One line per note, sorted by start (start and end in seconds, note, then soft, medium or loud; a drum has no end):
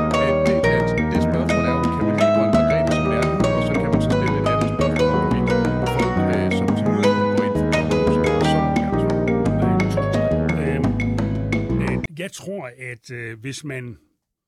0.00 0.58 D#2 medium
0.00 0.11 B3 soft
0.00 0.11 D#4 soft
0.00 0.11 G#4 medium
0.00 0.13 D#5 medium
0.10 0.43 D#3 medium
0.10 0.25 D#3 medium
0.10 0.43 A#3 medium
0.10 0.25 D#4 medium
0.10 0.44 D#4 medium
0.10 0.45 G4 medium
0.10 0.66 C#5 medium
0.10 high bongo medium
0.28 0.57 G3 medium
0.28 0.57 G4 medium
0.28 high bongo soft
0.28 high conga soft
0.44 0.62 D#3 soft
0.44 0.62 A#3 soft
0.44 0.62 D#4 soft
0.44 0.61 G4 medium
0.44 high bongo medium
0.44 high conga medium
0.44 claves medium
0.62 0.95 A#1 medium
0.62 0.92 D#3 medium
0.62 0.80 A#3 medium
0.62 0.80 D#4 medium
0.62 0.92 D#4 medium
0.62 0.79 G4 medium
0.62 1.29 A#4 medium
0.62 high bongo soft
0.62 high conga soft
0.80 muted nylon-string guitar stroke medium
0.80 high bongo medium
0.80 high conga soft
0.97 1.14 D#2 medium
0.97 1.12 A#3 medium
0.97 1.14 A#3 medium
0.97 1.15 D#4 medium
0.97 1.14 G4 medium
0.97 1.12 A#4 medium
0.97 high conga soft
0.97 claves medium
1.15 1.96 E2 medium
1.15 1.49 D#3 soft
1.15 1.29 D#3 medium
1.15 1.49 A#3 soft
1.15 1.29 D#4 medium
1.15 1.50 D#4 soft
1.15 1.50 G4 medium
1.15 high bongo soft
1.15 low bongo medium
1.15 high conga medium
1.32 1.61 G#3 medium
1.32 high bongo soft
1.32 high conga medium
1.49 1.84 B2 medium
1.49 1.83 G#3 medium
1.49 1.84 B3 medium
1.49 1.84 E4 medium
1.49 2.20 D#5 medium
1.49 high bongo medium
1.49 high conga soft
1.49 claves medium
1.66 1.95 B3 medium
1.66 1.96 B4 medium
1.66 high bongo soft
1.66 high conga soft
1.83 2.01 D#3 soft
1.83 2.01 G#3 soft
1.83 2.00 B3 soft
1.83 1.99 E4 medium
1.83 high bongo medium
1.83 high conga medium
2.00 2.50 G#2 medium
2.00 2.18 D#3 medium
2.00 2.18 G#3 medium
2.00 2.18 B3 medium
2.00 2.30 D#4 medium
2.00 2.18 E4 medium
2.00 2.30 D#5 medium
2.00 high bongo soft
2.00 high conga soft
2.18 2.52 E5 medium
2.18 muted nylon-string guitar stroke medium
2.18 high bongo medium
2.18 high conga soft
2.18 claves medium
2.35 2.54 D#3 medium
2.35 2.64 G#3 medium
2.35 2.53 G#3 medium
2.35 2.53 B3 medium
2.35 2.53 E4 medium
2.35 2.65 G#4 medium
2.35 high conga soft
2.53 3.34 D#2 medium
2.53 2.88 G#3 soft
2.53 2.88 B3 medium
2.53 2.88 E4 medium
2.53 2.90 E5 medium
2.53 high bongo soft
2.53 low bongo medium
2.53 high conga medium
2.70 2.85 A#3 medium
2.70 2.85 A#4 medium
2.70 high bongo soft
2.70 high conga medium
2.70 claves medium
2.87 3.02 D#3 medium
2.87 3.20 D#3 medium
2.87 3.22 A#3 medium
2.87 3.02 D#4 medium
2.87 3.22 D#4 medium
2.87 3.22 G4 medium
2.87 3.38 D#5 medium
2.87 high bongo medium
2.87 high conga soft
3.05 3.33 G3 medium
3.05 3.34 G4 medium
3.05 high bongo soft
3.05 high conga soft
3.22 3.39 D#3 soft
3.22 3.40 A#3 soft
3.22 3.39 D#4 medium
3.22 3.39 G4 medium
3.22 high bongo medium
3.22 high conga medium
3.22 claves medium
3.39 3.88 A#1 medium
3.39 3.68 D#3 medium
3.39 3.57 A#3 medium
3.39 3.68 D#4 medium
3.39 3.57 D#4 medium
3.39 3.57 G4 medium
3.39 high bongo medium
3.39 high conga soft
3.44 4.07 C#5 medium
3.57 muted nylon-string guitar stroke medium
3.57 high conga soft
3.74 3.89 A#3 medium
3.74 3.92 A#3 medium
3.74 3.92 D#4 medium
3.74 3.91 G4 medium
3.74 3.89 A#4 medium
3.74 low bongo medium
3.74 high conga soft
3.74 claves medium
3.91 4.72 G#1 medium
3.91 4.06 D#3 medium
3.91 4.25 D#3 soft
3.91 4.27 A#3 medium
3.91 4.06 D#4 medium
3.91 4.27 D#4 medium
3.91 4.27 G4 soft
3.91 low bongo medium
3.91 high conga medium
4.09 4.38 F#3 medium
4.09 4.46 B4 medium
4.09 low bongo medium
4.09 high conga medium
4.26 4.60 D#3 medium
4.26 4.60 F#3 medium
4.26 4.60 B3 medium
4.26 4.61 D#4 medium
4.26 4.61 G#4 medium
4.26 high bongo medium
4.26 high conga soft
4.26 claves medium
4.44 4.72 G#3 medium
4.44 4.73 G#4 medium
4.44 4.77 D#5 medium
4.44 high bongo soft
4.44 high conga soft
4.61 4.78 F#3 soft
4.61 4.78 B3 soft
4.61 4.77 D#4 medium
4.61 4.77 G#4 soft
4.61 high bongo medium
4.61 high conga medium
4.78 5.27 D#2 medium
4.78 4.96 F#3 medium
4.78 4.96 B3 medium
4.78 4.95 D#4 medium
4.78 5.07 D#4 medium
4.78 4.95 G#4 medium
4.78 4.86 C#5 medium
4.78 5.07 D#5 medium
4.78 high bongo soft
4.78 high conga soft
4.96 5.49 B4 medium
4.96 muted nylon-string guitar stroke medium
4.96 high bongo medium
4.96 high conga soft
4.96 claves medium
5.13 5.41 F#3 medium
5.13 5.29 F#3 medium
5.13 5.30 B3 medium
5.13 5.30 D#4 medium
5.13 5.42 F#4 medium
5.13 5.30 G#4 medium
5.13 high conga soft
5.30 6.11 B1 medium
5.30 5.64 F#3 medium
5.30 5.65 B3 soft
5.30 5.65 D#4 medium
5.30 5.65 G#4 medium
5.30 high bongo soft
5.30 low bongo medium
5.30 high conga medium
5.48 5.62 A#3 medium
5.48 5.62 A#4 medium
5.48 5.84 B4 medium
5.48 high bongo soft
5.48 high conga medium
5.48 claves medium
5.65 5.99 B2 medium
5.65 5.79 D#3 medium
5.65 5.99 D#3 medium
5.65 5.99 A#3 medium
5.65 5.99 B3 medium
5.65 5.79 D#4 medium
5.65 6.00 F#4 medium
5.65 high bongo medium
5.65 high conga soft
5.82 6.11 F#3 medium
5.82 6.11 F#4 medium
5.82 high bongo soft
5.82 high conga soft
5.86 6.02 A#4 medium
5.99 6.16 D#3 soft
5.99 6.17 A#3 soft
5.99 6.16 B3 soft
5.99 6.15 F#4 soft
5.99 6.49 F#4 medium
5.99 high bongo medium
5.99 high conga medium
5.99 claves medium
6.16 6.64 F#2 medium
6.16 6.45 D#3 medium
6.16 6.34 D#3 medium
6.16 6.34 A#3 medium
6.16 6.34 B3 medium
6.16 6.45 D#4 medium
6.16 6.33 F#4 medium
6.16 high bongo soft
6.16 high conga soft
6.33 muted nylon-string guitar stroke medium
6.33 high bongo medium
6.33 high conga soft
6.51 6.66 D#3 medium
6.51 6.65 A#3 medium
6.51 6.67 A#3 medium
6.51 6.68 B3 medium
6.51 6.68 F#4 medium
6.51 6.66 A#4 medium
6.51 high conga soft
6.51 claves medium
6.67 7.49 G#2 medium
6.67 7.02 D#3 soft
6.67 6.83 D#3 medium
6.67 7.02 A#3 soft
6.67 7.03 B3 soft
6.67 6.83 D#4 medium
6.67 7.03 F#4 medium
6.67 high bongo soft
6.67 low bongo medium
6.67 high conga medium
6.85 7.14 G#3 medium
6.85 7.14 G#4 medium
6.85 high bongo soft
6.85 high conga medium
7.03 7.37 D#3 medium
7.03 7.36 G#3 medium
7.03 7.37 B3 medium
7.03 7.38 D#4 medium
7.03 7.38 G#4 medium
7.03 7.68 B4 loud
7.03 high bongo medium
7.03 high conga soft
7.03 claves medium
7.20 7.49 B3 medium
7.20 7.49 B4 medium
7.20 high bongo soft
7.20 high conga soft
7.37 7.54 G#3 soft
7.37 7.54 B3 soft
7.37 7.54 D#4 medium
7.37 7.53 G#4 medium
7.37 high bongo medium
7.37 high conga medium
7.55 8.03 D#2 medium
7.55 7.72 G#3 medium
7.55 7.72 B3 medium
7.55 7.83 D#4 medium
7.55 7.72 D#4 medium
7.55 7.71 G#4 medium
7.55 7.84 D#5 medium
7.55 high bongo soft
7.55 high conga soft
7.72 7.78 D#5 loud
7.72 muted nylon-string guitar stroke medium
7.72 high bongo medium
7.72 high conga soft
7.72 claves medium
7.89 8.18 G#3 medium
7.89 8.06 G#3 soft
7.89 8.07 B3 medium
7.89 8.06 D#4 medium
7.89 8.06 G#4 medium
7.89 8.18 G#4 medium
7.89 8.26 B4 medium
7.89 high conga soft
8.06 8.87 D#2 medium
8.06 8.40 G#3 soft
8.06 8.41 B3 soft
8.06 8.41 D#4 medium
8.06 8.42 G#4 medium
8.06 high bongo soft
8.06 low bongo medium
8.06 high conga medium
8.24 8.38 A#3 medium
8.24 8.43 G#4 medium
8.24 8.38 A#4 medium
8.24 high bongo soft
8.24 high conga medium
8.24 claves medium
8.41 8.74 D#3 medium
8.41 8.55 D#3 medium
8.41 8.74 G3 medium
8.41 8.75 C#4 medium
8.41 8.56 D#4 medium
8.41 8.76 G4 medium
8.41 9.42 G4 medium
8.41 high bongo medium
8.41 high conga soft
8.58 8.86 G3 medium
8.58 8.87 G4 medium
8.58 high bongo soft
8.58 high conga soft
8.75 8.92 D#3 soft
8.75 8.92 G3 medium
8.75 8.92 C#4 medium
8.75 8.91 G4 medium
8.75 high bongo medium
8.75 high conga medium
8.75 claves medium
8.92 9.41 A#1 medium
8.92 9.21 D#3 medium
8.92 9.09 G3 medium
8.92 9.10 C#4 medium
8.92 9.21 D#4 medium
8.92 9.09 G4 medium
8.92 high bongo soft
8.92 high conga soft
9.10 muted nylon-string guitar stroke medium
9.10 high bongo medium
9.10 high conga soft
9.27 9.43 G3 soft
9.27 9.41 A#3 medium
9.27 9.44 C#4 medium
9.27 9.44 G4 medium
9.27 9.42 A#4 medium
9.27 high conga soft
9.27 claves medium
9.44 10.25 G#1 medium
9.44 9.77 D#3 soft
9.44 9.59 D#3 medium
9.44 9.78 G3 soft
9.44 9.79 C#4 soft
9.44 9.59 D#4 medium
9.44 9.79 G4 medium
9.44 high bongo soft
9.44 low bongo medium
9.44 high conga medium
9.62 9.76 F#3 medium
9.62 9.76 F#4 medium
9.62 high bongo soft
9.62 high conga medium
9.78 10.12 D#3 medium
9.78 10.12 F#3 medium
9.78 10.12 B3 medium
9.78 10.13 D#4 medium
9.78 10.14 G#4 medium
9.78 high bongo medium
9.78 claves medium
9.97 10.14 C#5 medium
9.97 high bongo soft
9.97 high conga soft
10.13 10.30 F#3 soft
10.13 10.30 B3 soft
10.13 10.30 D#4 medium
10.13 10.29 G#4 soft
10.13 10.31 D#5 medium
10.13 high bongo medium
10.13 high conga medium
10.31 10.79 D#2 medium
10.31 10.47 F#3 medium
10.31 10.47 B3 medium
10.31 10.47 D#4 medium
10.31 10.47 G#4 medium
10.31 high bongo soft
10.31 high conga soft
10.48 muted nylon-string guitar stroke medium
10.48 high bongo medium
10.48 high conga soft
10.48 low conga medium
10.48 claves medium
10.65 10.82 F#3 medium
10.65 10.83 B3 medium
10.65 10.82 D#4 medium
10.65 10.82 G#4 medium
10.65 high conga soft
10.83 11.64 G#1 medium
10.83 11.17 F#3 soft
10.83 11.17 B3 medium
10.83 11.18 D#4 medium
10.83 11.18 G#4 soft
10.83 high bongo soft
10.83 low bongo medium
10.83 high conga medium
11.00 high bongo soft
11.00 high conga medium
11.00 claves medium
11.17 11.51 C#3 medium
11.17 11.51 E3 medium
11.17 11.52 G#3 medium
11.17 11.52 B3 medium
11.17 11.52 E4 medium
11.17 high bongo medium
11.17 high conga soft
11.35 high bongo soft
11.35 high conga soft
11.52 11.68 E3 medium
11.52 11.69 G#3 soft
11.52 11.69 B3 soft
11.52 11.69 E4 medium
11.52 high bongo medium
11.52 high conga medium
11.52 claves medium
11.69 12.01 B1 medium
11.69 11.86 E3 soft
11.69 11.87 G#3 medium
11.69 11.87 B3 medium
11.69 11.86 E4 medium
11.69 high bongo soft
11.69 high conga soft
11.87 muted nylon-string guitar stroke medium
11.87 high bongo medium
11.87 high conga soft